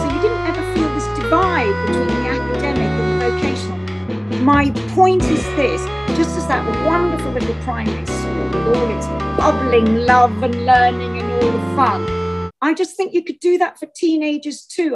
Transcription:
Already playing: E4
0.09 G#1 F4, kick, ride
0.54 F#4, ride
0.76 A#1 G#4, kick, snare, hi-hat pedal, ride
1.20 A#4, ride
1.42 F2 B4, kick, ride
1.87 G#3 B3 D#4 F4 B4, ride
2.09 C#2, kick, snare, hi-hat pedal, ride
2.54 F#4, ride
2.75 D#2 D#3 A3 C#4 F#4, kick, ride
3.20 ride
3.42 F#2, kick, snare, hi-hat pedal, ride
3.87 ride
4.08 G#2, snare
4.31 snare
4.53 floor tom
4.75 A2, snare, hi-hat pedal
5.19 C#3 F#3 B3 D#4 E4 G#4, kick, crash
5.41 C#2 F#4, kick
5.87 G#4, ride
6.07 D#2 F#3 B3 E4, kick, snare, hi-hat pedal, ride
6.51 F#3 B3 D#4 E4 G#4, ride
6.73 B1, kick, ride
7.19 ride
7.40 D#2, kick, snare, hi-hat pedal, ride
7.86 snare, ride
8.07 C2 G3 A#3 C4 D4 E4 F#4, kick, ride
8.53 E3 A#3 D4 G4, ride
8.74 D2 E4, kick, snare, hi-hat pedal, ride
9.20 G4, ride
9.41 E2, kick, ride
9.86 ride
10.08 F#2, kick, snare, hi-hat pedal, ride
10.53 ride
10.74 F2 F#4, kick, ride
11.19 G#4, ride
11.41 G2 F3 C4 D4 F4 A4, kick, snare, hi-hat pedal, ride
11.86 A4, ride
12.08 F2, kick, ride

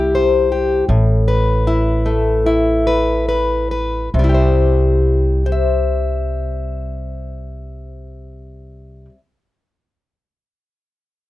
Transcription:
Already playing: C2 C3 G3 E4 G4
0.15 C5
0.52 G4
0.88 A1 A2
1.28 B4
1.67 E4
2.06 A3
2.46 E4
2.87 B4
3.29 B4
3.71 B4
4.14 C2 C3
4.19 G3
4.24 E4
4.29 G4
4.34 C5
5.46 C5
5.52 E5

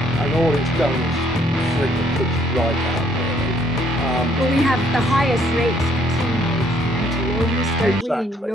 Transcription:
Already playing: E2 B2 E3
0.14 A1, cajon bass
0.34 cajon bass
0.54 B1 E2 B2 E3, cajon slap
0.74 B2 E3, cajon bass
0.94 E1 E2 B2 E3, cajon bass
1.14 B2 E3
1.34 G1 E2 B2 E3, cajon slap
1.54 B2 E3
1.76 G1, cajon bass
1.96 cajon bass
2.15 E1 E2 B2 E3, cajon slap
2.34 B2 E3, cajon bass
2.55 E1 E2 B2 E3, cajon bass
2.74 B2 E3
2.94 G1 E2 B2 E3, cajon slap
3.14 B2 E3
3.37 A1, cajon bass
3.58 cajon bass
3.75 B1 E2 B2 E3, cajon slap
3.97 B2 E3, cajon bass
4.17 E1 E2 B2 E3, cajon bass
4.37 B2 E3
4.57 G1 E2 B2 E3, cajon slap
4.77 B2 E3
4.99 G1, cajon bass
5.19 cajon bass
5.38 E1 E2 B2 E3, cajon slap
5.58 B2 E3, cajon bass
5.78 E1 E2 B2 E3, cajon bass
5.98 B2 E3
6.19 G1 E2 B2 E3, cajon slap
6.39 B2 E3
6.60 A1, cajon bass
6.80 cajon bass
7.00 B1 E2 B2 E3
7.21 B2 E3
7.41 E1 E2, cajon bass
7.81 G1 G2, cajon slap

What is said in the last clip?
and all it's done is freak the kids right out, really. Um, well, we have the highest rates of teenage mental illness, don't exactly, we, in